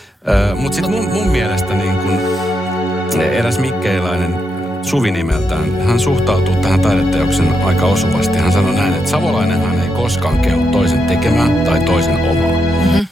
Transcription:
0.32 double bass section F#1, cello section F#2, viola section C#4 F#4, violin section A4 F#5, taiko
1.26 taiko
4.99 french horn section E4
5.30 double bass section F#1, cello section F#2, french horn section F#4, viola section A4, violin section C#5 F#5, taiko, triangle
6.56 french horn section C#4
7.49 french horn section B3
7.82 french horn section A3
8.44 french horn section B3
8.76 french horn section C#4
8.91 french horn section B3
9.06 french horn section A3
10.30 double bass section E1, cello section E2, french horn section B3, viola section B4, violin section E5 G#5, taiko
11.25 french horn section D4
11.57 french horn section E4
12.19 french horn section E4
12.80 french horn section B3

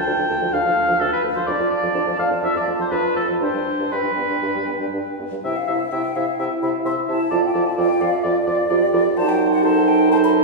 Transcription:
Already playing: clarinet F4, oboe G5, flute A5
0.06 bassoon D2, french horn D4
0.18 bassoon D2, french horn F3
0.29 bassoon D2, french horn A3
0.41 bassoon D2, french horn F3
0.53 bassoon D2, french horn D4, oboe F5
0.65 bassoon D2, french horn F3
0.77 bassoon D2, french horn A3
0.88 bassoon D2, french horn F3
1.00 bassoon D2, french horn D4, oboe A4
1.12 oboe B4
1.24 bassoon D2, french horn A3
1.35 bassoon D2, french horn F3, oboe C5
1.46 bassoon F2, french horn D4, clarinet F4, oboe D5, flute A5
1.60 bassoon F2, french horn F3
1.70 oboe D5
1.83 bassoon F2, french horn F3
1.94 bassoon F2, french horn D4
2.07 bassoon F2, french horn F3
2.18 bassoon F2, french horn A3, oboe F5
2.30 bassoon F2, french horn F3
2.42 bassoon F2, french horn D4, oboe E5
2.55 bassoon F2, french horn F3, oboe D5
2.67 bassoon F2, french horn A3
2.79 bassoon F2, french horn F3, oboe C5
2.91 bassoon F2, french horn D4, oboe B4
3.16 bassoon F2, french horn A3, oboe A4
3.28 bassoon F2, french horn F3
3.41 bassoon G2, french horn D4, clarinet D4, oboe C5, flute G5
3.54 bassoon G2, french horn G3
3.79 bassoon G2, french horn G3
3.92 bassoon G2, french horn D4, oboe B4
4.04 bassoon G2, french horn G3
4.17 bassoon G2, french horn B3
4.30 bassoon G2, french horn G3
4.42 bassoon G2, french horn D4
4.55 bassoon G2, french horn G3
4.68 bassoon G2, french horn B3
4.80 bassoon G2, french horn G3
4.93 bassoon G2, french horn D4
5.19 bassoon G2, french horn B3
5.31 bassoon G2, french horn G3
5.44 bassoon C3, clarinet E4, oboe E5, flute G5
5.56 flute F5
5.67 bassoon C3, clarinet E4, oboe E5
5.80 flute E5
5.92 bassoon C3, clarinet E4, oboe E5, flute G5
6.16 bassoon C3, clarinet E4, oboe E5, flute F5
6.38 bassoon C3, french horn E4, clarinet E4, oboe E5, flute G5
6.62 bassoon C3, clarinet E4, oboe E5, flute B5
6.85 bassoon C3, clarinet E4, oboe E5, flute C6
7.08 bassoon C3, clarinet E4, oboe E5, flute A5
7.30 bassoon F2, french horn F4, clarinet F4, oboe D5
7.45 flute G5
7.53 bassoon F2, clarinet F4, oboe D5
7.67 flute A5
7.77 bassoon F2, clarinet F4, oboe D5, flute G5
8.00 bassoon F2, clarinet F4, oboe D5, flute F5
8.13 flute E5
8.23 bassoon F2, clarinet F4, oboe D5, flute D5
8.46 bassoon F2, clarinet F4, oboe D5
8.70 bassoon F2, clarinet F4, french horn G4, oboe D5
8.93 bassoon F2, clarinet F4, oboe D5
9.17 bassoon F#2, clarinet D#4, french horn F#4, oboe C5, flute A5
9.29 flute G5
9.53 flute F#5
9.64 clarinet D#4, french horn A4, oboe C5, flute A5
9.88 flute G5
10.11 clarinet D#4, french horn A4, oboe C5, flute A5
10.24 flute B5

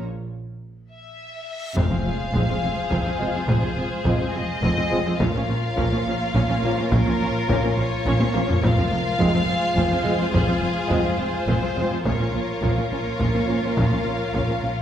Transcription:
0.06 reverse cymbal
0.92 violin section E5
1.76 double bass section F1, cello section F2, timpani F2, viola section F3 C4, string section G#3 F4 C5 F5, violin section G#4 C5 F5, taiko, impact
1.91 cello section F2, viola section F3 C4
2.05 double bass section F1, cello section F2, viola section F3 C4
2.33 double bass section F1, cello section F2, trombone section F3 G#3, viola section F3 C4, french horn section C4 F4, taiko
2.48 cello section F2, viola section F3 C4
2.62 double bass section F1, cello section F2, viola section F3 C4
2.90 double bass section F1, cello section F2, viola section F3 C4, taiko
3.04 cello section F2, viola section F3 C4
3.17 double bass section F1, cello section F2, trombone section F3 G#3, viola section F3 C4, french horn section F4
3.21 french horn section C4
3.33 cello section F2, viola section F3 C4
3.47 double bass section F1, cello section F2, viola section F3 C4, violin section G#4, taiko
3.62 cello section F2, viola section F3 C4
3.76 double bass section F1, cello section F2, viola section F3 C4
4.03 double bass section F1, cello section F2, viola section F3 C4, trombone section F3 G#3, french horn section C4 F4, taiko
4.19 cello section F2, viola section F3 C4
4.33 double bass section F1, cello section F2, viola section F3 C4, violin section D#5
4.63 double bass section F1, cello section F2, viola section F3 C4, taiko
4.77 cello section F2, viola section F3 C4
4.90 double bass section F1, cello section F2, trombone section F3 G#3, viola section F3 C4, french horn section C4 F4
5.05 cello section F2, viola section F3 C4
5.18 double bass section A#1, cello section A#2, viola section F3 C#4, string section A#3 F4 C#5 F5, violin section F4 A#4 F5, taiko
5.34 cello section A#2, viola section F3 C#4
5.48 double bass section A#1, cello section A#2, viola section F3 C#4
5.75 double bass section A#1, cello section A#2, viola section F3 C#4, trombone section F3 A#3, french horn section C#4 F4, taiko
5.92 cello section A#2, viola section F3 C#4
6.05 double bass section A#1, cello section A#2, viola section F3 C#4
6.34 double bass section A#1, cello section A#2, viola section F3 C#4, taiko
6.49 cello section A#2, viola section F3 C#4
6.62 double bass section A#1, cello section A#2, trombone section F3 A#3, viola section F3 C#4, french horn section C#4 F4
6.77 cello section A#2, viola section F3 C#4
6.90 double bass section A#1, cello section A#2, viola section F3 C#4, violin section A#4, taiko
7.06 cello section A#2, viola section F3 C#4
7.20 double bass section A#1, cello section A#2, viola section F3 C#4
7.48 double bass section A#1, cello section A#2, trombone section F3 A#3, viola section F3 C#4, french horn section C#4 F4, taiko
7.63 cello section A#2, viola section F3 C#4
7.76 double bass section A#1, cello section A#2, viola section F3 C#4, violin section C#5
8.05 double bass section A#1, cello section A#2, viola section F3 C#4, taiko
8.19 cello section A#2, viola section F3 C#4, taiko high
8.33 double bass section A#1, cello section A#2, trombone section F3 A#3, viola section F3 C#4, french horn section C#4 F4, taiko high
8.48 cello section A#2, viola section F3 C#4, taiko low
8.61 double bass section F1, cello section F2, timpani F2, viola section F3 C4, string section G#3 F4 C5 F5, violin section F4 F5, taiko
8.77 cello section F2, viola section F3 C4
8.90 double bass section F1, cello section F2, viola section F3 C4
9.18 double bass section F1, cello section F2, viola section F3 C4, trombone section F3 G#3, french horn section C4 F4, taiko
9.32 cello section F2, viola section F3 C4
9.47 double bass section F1, cello section F2, viola section F3 C4, violin section G#4
9.75 double bass section F1, cello section F2, viola section F3 C4, taiko
9.90 cello section F2, viola section F3 C4
10.03 double bass section F1, cello section F2, trombone section F3 G#3, viola section F3 C4, french horn section C4 F4
10.17 cello section F2, viola section F3 C4
10.31 double bass section F1, cello section F2, viola section F3 C4, violin section G#4, taiko
10.46 cello section F2, viola section F3 C4
10.60 double bass section F1, cello section F2, viola section F3 C4
10.88 double bass section F1, cello section F2, trombone section F3 G#3, viola section F3 C4, taiko
10.93 french horn section C4 F4
11.04 cello section F2, viola section F3 C4
11.18 double bass section F1, cello section F2, viola section F3 C4, violin section C5
11.47 double bass section F1, cello section F2, viola section F3 C4, taiko
11.61 cello section F2, viola section F3 C4
11.75 double bass section F1, cello section F2, trombone section F3 G#3, viola section F3 C4, french horn section C4 F4
11.90 cello section F2, viola section F3 C4
12.04 double bass section A#1, cello section A#2, viola section F3 C#4, string section A#3 F4 C#5 F5, violin section F4 A#4 C#5, taiko
12.19 cello section A#2, viola section F3 C#4
12.33 double bass section A#1, cello section A#2, viola section F3 C#4
12.61 double bass section A#1, cello section A#2, trombone section F3 A#3, viola section F3 C#4, french horn section C#4 F4, taiko
12.76 cello section A#2, viola section F3 C#4
12.91 double bass section A#1, cello section A#2, viola section F3 C#4, violin section C#5
13.19 double bass section A#1, cello section A#2, viola section F3 C#4, taiko
13.33 cello section A#2, viola section F3 C#4
13.46 double bass section A#1, cello section A#2, trombone section F3 A#3, viola section F3 C#4, french horn section C#4 F4
13.62 cello section A#2, viola section F3 C#4
13.76 double bass section A#1, cello section A#2, viola section F3 C#4, violin section F5, taiko
13.90 cello section A#2, viola section F3 C#4
14.05 double bass section A#1, cello section A#2, viola section F3 C#4
14.33 double bass section A#1, cello section A#2, trombone section F3 A#3, viola section F3 C#4, french horn section C#4 F4, taiko
14.47 cello section A#2, viola section F3 C#4
14.62 double bass section A#1, cello section A#2, viola section F3 C#4

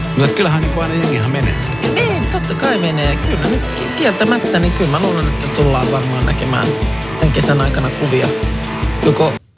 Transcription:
Already playing: transistor combo organ C#4 E4 A4
0.01 muted distorted electric guitar stroke, ride
0.06 lead electric guitar E5
0.23 distorted electric guitar A3 E4, snare, ride
0.32 muted distorted electric guitar stroke
0.43 lead electric guitar E5, ride
0.52 muted distorted electric guitar stroke
0.61 distorted electric guitar A2 E3, kick, ride
0.65 lead electric guitar C#5
0.71 muted distorted electric guitar stroke
0.82 distorted electric guitar A2 E3, lead electric guitar E5, ride
0.92 muted distorted electric guitar stroke
1.01 distorted electric guitar D3 A3, snare, ride
1.12 distorted electric guitar A2 E3
1.21 distorted electric guitar A2 E3, ride
1.32 muted distorted electric guitar stroke
1.41 distorted electric guitar A2 E3 A3, transistor combo organ C#4 E4 A4, lead electric guitar B5, kick, ride
1.63 distorted electric guitar A2 E3, lead electric guitar A5, ride
1.71 distorted electric guitar A2 E3
1.82 distorted electric guitar C3 G3, snare, ride
1.91 distorted electric guitar A2 E3
2.03 lead electric guitar A5, ride
2.13 muted distorted electric guitar stroke
2.21 distorted electric guitar A2 E3, kick, ride
2.31 muted distorted electric guitar stroke
2.44 lead electric guitar E5, ride
2.62 distorted electric guitar G2 D3 G3, lead electric guitar F#5, snare, ride
2.83 muted distorted electric guitar stroke, ride
3.03 distorted electric guitar G2 D3 G3, lead electric guitar E5, kick, ride
3.23 distorted electric guitar D#3 A#3 D#4, lead electric guitar F#5, kick, ride
3.44 snare, ride
3.53 distorted electric guitar G3 D4, kick
3.62 distorted electric guitar E3 B3 E4, transistor combo organ B3 E4 B4, lead electric guitar E5, crash
3.84 lead electric guitar B5
4.01 distorted electric guitar G3 D4 G4, transistor combo organ E4 A4, lead electric guitar A5
4.21 distorted electric guitar A2 E3, snare
4.33 distorted electric guitar C3 G3 C4
4.44 snare
4.62 distorted electric guitar A2 E3 A3, kick, crash
4.82 distorted electric guitar A2 E3 A3, ride
5.02 distorted electric guitar A2 E3 A3, snare, ride
5.21 distorted electric guitar A2 E3 A3, kick, ride
5.42 distorted electric guitar A2 E3 A3, ride
5.53 snare
5.62 distorted electric guitar A2 E3 A3, kick, ride
5.82 distorted electric guitar A2 E3 A3, snare, ride
6.02 distorted electric guitar A2 E3 A3, ride
6.22 distorted electric guitar A2 E3 A3, kick, ride
6.43 distorted electric guitar A2 E3 A3, ride
6.62 distorted electric guitar A2 E3 A3, snare, ride
6.82 distorted electric guitar A2 E3 A3, kick, ride
7.02 distorted electric guitar A2 E3 A3, ride
7.22 distorted electric guitar A2 E3 A3, kick, ride
7.43 distorted electric guitar A2 E3 A3, snare, ride
7.63 distorted electric guitar C3 G3 C4, kick, crash
7.84 distorted electric guitar A2 E3 A3
8.03 distorted electric guitar A2 E3 A3, ride
8.23 distorted electric guitar A2 E3 A3, snare, ride
8.43 distorted electric guitar A2 E3 A3, kick, ride
8.63 distorted electric guitar A2 E3 A3, ride
8.83 distorted electric guitar A2 E3 A3, kick, ride
9.00 distorted electric guitar A2 E3 A3, snare, ride
9.20 distorted electric guitar A2 E3 A3, ride

